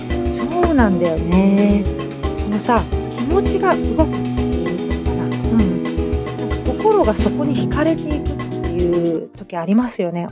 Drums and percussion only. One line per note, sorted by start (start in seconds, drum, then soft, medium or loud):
0.10 kick medium
0.10 cross-stick medium
0.10 ride medium
0.25 kick medium
0.25 ride medium
0.39 cross-stick medium
0.51 ride medium
0.64 kick medium
0.64 cross-stick medium
0.64 ride soft
0.79 kick medium
0.79 ride soft
1.05 cross-stick medium
1.05 ride medium
1.17 kick medium
1.17 ride soft
1.32 kick medium
1.32 cross-stick medium
1.32 ride medium
1.58 cross-stick medium
1.58 ride medium
1.70 kick medium
1.70 ride soft
1.85 kick medium
1.85 ride soft
1.99 cross-stick medium
2.11 ride soft
2.23 kick medium
2.23 cross-stick medium
2.23 ride soft
2.38 kick medium
2.38 ride soft
2.52 cross-stick medium
2.65 ride soft
2.77 kick medium
2.77 cross-stick medium
2.77 ride soft
2.92 kick medium
2.92 ride soft
3.18 cross-stick medium
3.18 ride soft
3.30 kick medium
3.30 ride soft
3.46 kick medium
3.46 cross-stick medium
3.46 ride medium
3.71 cross-stick medium
3.71 ride medium
3.84 kick medium
3.84 ride soft
3.99 kick medium
3.99 ride soft
4.13 cross-stick medium
4.25 ride medium
4.37 kick medium
4.37 cross-stick medium
4.37 ride medium
4.52 kick medium
4.52 ride medium
4.66 cross-stick medium
4.78 ride soft
4.91 kick medium
4.91 cross-stick medium
4.91 ride soft
5.05 kick medium
5.05 ride medium
5.32 cross-stick medium
5.32 ride medium
5.44 kick medium
5.44 ride soft
5.59 kick medium
5.59 cross-stick medium
5.59 ride medium
5.85 cross-stick medium
5.85 ride medium
5.97 kick medium
5.97 ride soft
6.12 kick medium
6.12 ride soft
6.26 cross-stick medium
6.38 ride soft
6.51 kick medium
6.51 cross-stick medium
6.51 ride soft
6.66 kick medium
6.66 ride medium
6.79 cross-stick medium
6.91 ride soft
7.04 kick medium
7.04 cross-stick medium
7.04 ride soft
7.19 kick medium
7.19 snare soft
7.44 mid tom medium
7.57 floor tom medium
7.72 kick medium
7.72 closed hi-hat medium
7.86 cross-stick medium
7.86 closed hi-hat soft
7.98 closed hi-hat medium
8.10 kick medium
8.10 cross-stick medium
8.25 kick medium
8.25 closed hi-hat medium
8.39 cross-stick medium
8.39 closed hi-hat soft
8.51 closed hi-hat soft
8.64 kick medium
8.64 cross-stick medium
8.64 closed hi-hat soft
8.79 kick medium
8.79 closed hi-hat medium
8.93 cross-stick medium
9.05 closed hi-hat soft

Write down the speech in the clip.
そうなんだよね。そのさ、気持ちが動くっていうことかな。うん。なんか心がそこに惹かれていくっていう時ありますよね。